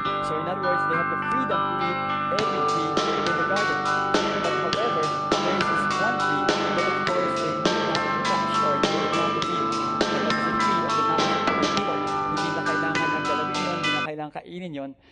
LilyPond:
<<
  \new Staff \with { instrumentName = "Glockenspiel" } { \time 4/4 \key g \major \tempo 4 = 102 d'''4 fis'''8 g'''4 e'''4 d'''8 | d'''4 e'''8 fis'''4 e'''4 d'''8 | d'''4 e'''8 fis'''4 e'''4 d'''8 | e'''4 g'''8 a'''4 e'''4 d'''8 |
e'''4 g'''8 a'''4 e'''4 d'''8 | d'''4 fis'''8 g'''4 e'''4 d'''8 | }
  \new Staff \with { instrumentName = "Pedal steel guitar" } { \time 4/4 \key g \major << { <d'' e''>1 | <fis'' d'''>1~ | <fis'' d'''>1 | <c'' e'' b''>1~ |
<c'' e'' b''>1 | <g' b' g''>1 | } \\ { r1 | a'1~ | a'1~ | a'1~ |
a'1 | d'1 | } >> }
  \new Staff \with { instrumentName = "Clean electric guitar" } { \time 4/4 \key g \major <g c' d'>4 g8 c'8 d'8 g8 c'8 d'8 | g4 g8 d'8 fis'8 g8 d'8 fis'8 | g4 g8 d'8 fis'8 g8 d'8 fis'8 | a,4 a8 c'8 e'8 a8 c'8 e'8 |
a,4 a8 c'8 e'8 a8 c'8 e'8 | g8 d'8 g8 d'8 b'8 b8 d'8 b'8 | }
  \new Staff \with { instrumentName = "Fingered electric bass" } { \clef bass \time 4/4 \key g \major g,,1 | g,,1 | g,,1 | g,,1 |
g,,1 | g,,1 | }
  \new DrumStaff \with { instrumentName = "Drums" } \drummode { \time 4/4 r4 r4 r4 r4 | <hh bd>8 hh8 <hh sn>8 <hh bd>8 hh8 hh8 <hh sn>8 hh8 | <hh bd>8 hh8 <hh sn>8 <hh bd>8 hh8 hh8 <hh sn>8 hh8 | <hh bd>8 hh8 <hh sn>8 <hh bd>8 hh8 hh8 <hh sn>8 hh8 |
<hh bd>8 hh8 <hh sn>8 <hh bd>8 hh8 hh8 sn8 toml16 sn16 | <hh bd>8 hh8 hh8 hh8 <hh bd>8 hh8 hh8 hh8 | }
>>